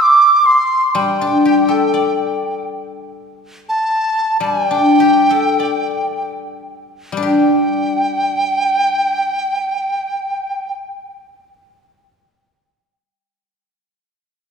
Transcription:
0.02 dizi D6
0.46 dizi C6
0.95 guzheng G3, dizi G5
1.21 guzheng D4
1.45 guzheng G4
1.68 guzheng A4
1.94 guzheng D5
3.69 dizi A5
4.40 guzheng G3, dizi G#5
4.67 dizi G5
4.71 guzheng D4
5.00 guzheng G4
5.30 guzheng A4
5.60 guzheng D5
7.12 guzheng G3
7.17 guzheng D4
7.22 guzheng G4, dizi G5

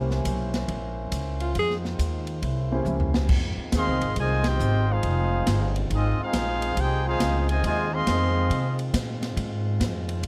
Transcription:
Already playing: upright bass C2, grand piano A#3 C#4 E4 G4 C5, trombone section A#3 C#4 E4 C5
0.11 snare
0.25 upright bass B1, kick, hi-hat pedal, ride
0.54 snare, ride
0.68 upright bass A#1, kick, ride
1.12 upright bass C#2, kick, hi-hat pedal, ride
1.40 tenor saxophone F4, ride
1.55 upright bass F2, trombone section D#3 G#3 F4, kick, ride
1.59 tenor saxophone G#4
1.70 snare
1.85 snare
1.99 upright bass D#2, kick, hi-hat pedal, ride
2.27 ride
2.41 upright bass C2, trombone section C#3 A#3 E4, kick, ride
2.72 grand piano A#3 C#4 E4 G4 C5
2.85 upright bass C#2, hi-hat pedal, high tom
3.00 floor tom
3.14 snare
3.29 upright bass F2, trombone section D#3 G#3 C4 F4, kick, crash
3.57 muted upright bass stroke
3.72 upright bass D#2, trombone section D#3 G#3 C4, trumpet section G#4 D#5 C6, kick, snare, hi-hat pedal, ride
3.76 trumpet section F5
3.86 upright bass C2
4.01 upright bass G#1, ride
4.16 upright bass C2, trombone section C3 D#3 G#3, trumpet section F4 C5 D#5 G#5, kick, ride
4.44 trombone section C4 D#4 G4, trumpet section F4 C5 D#5 G5, snare, ride
4.59 upright bass G#1, hi-hat pedal
4.88 trombone section G#3 C4 F4, trumpet section D#4 G#4 C5 F5
5.03 upright bass F1, kick, ride
5.47 upright bass G1, kick, snare, hi-hat pedal, ride
5.76 ride
5.90 upright bass G#1, trombone section G#3 C4 D#4, trumpet section G#4, kick, ride
5.94 trumpet section C4 F4 D#5
6.19 trombone section G#3 C4 F4, trumpet section F5, muted upright bass stroke
6.23 trumpet section D#4 G#4 C5
6.33 upright bass A#1, kick, snare, hi-hat pedal, ride
6.62 ride
6.77 upright bass C2, trumpet section D#4 G#4 C5 G5, trombone section G4, kick, ride
7.06 trombone section G#3 C4 F4, trumpet section D#4 G#4 C5 F5
7.20 upright bass C#2, kick, snare, hi-hat pedal, ride
7.49 trombone section C3 D#3 G#3, trumpet section F4 C5 D#5 G#5, ride
7.63 upright bass D#2, trombone section C3 D#3 G#3, trumpet section F4 C5 D#5 G#5, kick, ride
7.93 trombone section D#3 G#3 C4, trumpet section G#4 D#5 F5 C6
8.07 upright bass F2, kick, snare, hi-hat pedal, ride
8.50 upright bass C3, kick, ride
8.79 ride
8.93 upright bass A#2, kick, snare, hi-hat pedal, ride
9.23 snare, ride
9.36 upright bass G#2, kick, ride
9.80 upright bass F2, kick, snare, hi-hat pedal, ride
10.09 ride
10.22 upright bass A#1, trombone section A#3 C#4, kick, ride

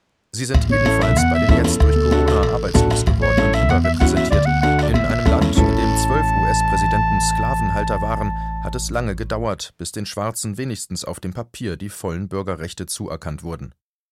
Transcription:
0.54 upright bass A1, bombo low, bombo rim, high conga, high timbale, long guiro
0.70 clarinet C#5, high conga
0.84 upright piano C#4 E4 A4, bombo rim, high conga, high timbale, short guiro
1.01 clarinet E5, bombo rim, high timbale, short guiro
1.17 upright bass E2, clarinet F#5, bombo rim, high conga, high timbale, long guiro
1.35 clarinet E5
1.48 upright bass E2, upright piano C#4 E4 A4, clarinet E5, bombo low, bombo rim, high conga, high timbale, low timbale, short guiro
1.64 clarinet A4, bombo rim, high conga, high timbale, short guiro
1.80 upright bass D2, bombo low, bombo rim, high conga, high timbale, long guiro
1.96 high conga
2.11 upright piano D4 F#4 A4, bombo rim, high conga, high timbale, short guiro
2.28 bombo rim, high timbale, short guiro
2.43 upright bass A1, bombo rim, high conga, high timbale, long guiro
2.74 upright bass A1, upright piano D4 F#4 A4, bombo low, bombo rim, high conga, high timbale, short guiro
2.90 bombo rim, high timbale, short guiro
3.06 upright bass A1, bombo low, bombo rim, high conga, high timbale, long guiro
3.22 clarinet C#5
3.37 upright piano C#4 E4 A4, bombo rim, high conga, high timbale, short guiro
3.53 clarinet E5, bombo rim, high timbale, short guiro
3.69 upright bass E2, clarinet F#5, bombo rim, high conga, high timbale, long guiro
3.85 clarinet E5
4.00 upright bass E2, upright piano C#4 E4 F#4, clarinet F#5, bombo low, bombo rim, high conga, high timbale, short guiro
4.16 clarinet E5, bombo rim, high conga, high timbale, short guiro
4.31 upright bass D2, clarinet D5, bombo low, bombo rim, high conga, high timbale, long guiro
4.46 clarinet F#5, high conga
4.61 upright piano D4 F#4 A4, clarinet F#5, bombo rim, high conga, high timbale, short guiro
4.79 bombo rim, high timbale, short guiro
4.83 clarinet D5
4.93 upright bass A1, clarinet E5, bombo rim, high conga, high timbale, long guiro
5.10 high conga
5.25 upright bass E2, upright piano C#4 E4 A4, bombo low, bombo rim, low conga, high timbale, short guiro
5.41 bombo rim, low conga, high timbale, short guiro
5.55 upright bass A1, upright piano C#4 E4 A4, clarinet A5, bombo low, low conga, low timbale, long guiro

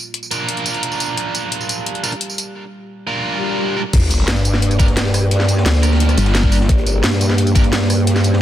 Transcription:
Already playing: ambient pad A#3 F4 D5
0.14 closed hi-hat
0.23 tambourine
0.31 distorted electric guitar D4 F4 A#4, closed hi-hat, tambourine
0.49 closed hi-hat
0.57 closed hi-hat
0.66 closed hi-hat, tambourine
0.74 closed hi-hat
0.83 closed hi-hat
0.92 tambourine
1.00 closed hi-hat, tambourine
1.17 ambient pad G4, closed hi-hat
1.35 closed hi-hat, tambourine
1.52 closed hi-hat
1.61 tambourine
1.69 closed hi-hat, tambourine
1.86 closed hi-hat
1.95 closed hi-hat
2.03 distorted electric guitar D4 F4 A#4, closed hi-hat, tambourine
2.12 closed hi-hat
2.21 closed hi-hat
2.30 tambourine
2.38 closed hi-hat, tambourine
3.07 distorted electric guitar D4 F4 A#4
3.24 swell
3.76 distorted electric guitar D4 F4 A#4
3.93 wobble bass G1, ambient pad A#3 G4 D5, kick, closed hi-hat, crash, sub drop
4.02 closed hi-hat
4.11 closed hi-hat, tambourine
4.28 wobble bass G2, snare, closed hi-hat
4.37 tambourine
4.45 closed hi-hat, tambourine
4.54 snare, closed hi-hat
4.62 closed hi-hat
4.71 closed hi-hat, tambourine
4.79 distorted electric guitar D4 G4 A#4, kick, closed hi-hat, tambourine
4.88 snare, closed hi-hat
4.97 snare, closed hi-hat
5.05 snare
5.14 cross-stick, closed hi-hat, open hi-hat, tambourine
5.31 closed hi-hat
5.40 snare
5.48 closed hi-hat, tambourine
5.57 snare
5.66 wobble bass D2, snare, closed hi-hat
5.75 snare, tambourine
5.83 distorted electric guitar D4 G4 A#4, cross-stick, closed hi-hat, tambourine
5.91 snare
6.00 closed hi-hat
6.09 cross-stick, closed hi-hat, tambourine
6.17 wobble bass G1, snare, closed hi-hat, tambourine
6.25 snare, closed hi-hat
6.35 snare, closed hi-hat
6.43 kick
6.52 distorted electric guitar D4 G4 A#4, closed hi-hat, open hi-hat, tambourine
6.61 snare
6.69 wobble bass G1, ambient pad C5, kick, closed hi-hat
6.78 closed hi-hat
6.87 closed hi-hat, tambourine
7.04 wobble bass G2, snare, closed hi-hat
7.12 tambourine
7.20 snare, closed hi-hat, tambourine
7.30 snare, closed hi-hat
7.38 closed hi-hat
7.47 closed hi-hat, tambourine
7.55 distorted electric guitar D4 G4 A#4, kick, closed hi-hat, tambourine
7.64 snare, closed hi-hat
7.73 snare, closed hi-hat
7.81 snare
7.90 cross-stick, closed hi-hat, open hi-hat, tambourine
8.07 closed hi-hat
8.15 snare, tambourine
8.24 closed hi-hat, tambourine
8.33 snare

